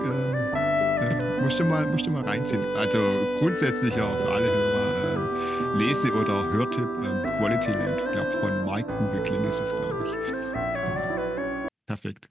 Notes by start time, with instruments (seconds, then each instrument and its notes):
Already playing: grand piano G2 F#3 C4 D4, clarinet G4
0.11 clarinet B4
0.25 grand piano C4
0.33 clarinet D5
0.52 grand piano G1 G2, clarinet E5
0.81 grand piano G3
0.97 clarinet D5
1.09 grand piano D4
1.19 clarinet B4
1.37 grand piano B3, clarinet C5
1.65 grand piano D4
1.93 grand piano B3
2.22 grand piano D3, clarinet B4
2.50 grand piano G3
2.78 grand piano D4
3.06 grand piano B3
3.34 grand piano D4
3.48 clarinet A4
3.63 grand piano B3
3.90 grand piano E1 E2, clarinet B4
4.20 grand piano G3
4.47 grand piano E4
4.76 grand piano B3
5.03 grand piano E4
5.16 clarinet G4
5.31 grand piano B3
5.60 grand piano B2
5.87 grand piano G3
6.15 grand piano E4
6.42 grand piano B3
6.71 grand piano E4
6.98 grand piano B3
7.05 clarinet C5
7.24 grand piano G#1, clarinet E5
7.51 grand piano B3
7.65 clarinet D5
7.79 grand piano E4
7.86 clarinet B4
8.06 grand piano D4, clarinet C5
8.34 grand piano E4
8.62 grand piano D4
8.88 grand piano A1, clarinet B4
9.18 grand piano A3
9.44 grand piano E4
9.72 grand piano A3
9.91 clarinet G4
10.00 grand piano E4
10.13 clarinet A4
10.28 grand piano C4
10.33 clarinet C5
10.54 grand piano A#1, clarinet E5
10.75 clarinet C#5
10.83 grand piano F#3
10.96 clarinet D5
11.10 grand piano E4
11.17 clarinet B4
11.37 grand piano C#4, clarinet C#5
11.64 grand piano E4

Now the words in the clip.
Ähm, ähm, musst, du mal, musst du mal reinziehen. Also grundsätzlich ja für alle Hörer ähm, Lese- oder Hörtipp ähm, Quality Land. Ich glaube, von Mike Uwe Kling ist es, glaube ich. Genau. Perfekt.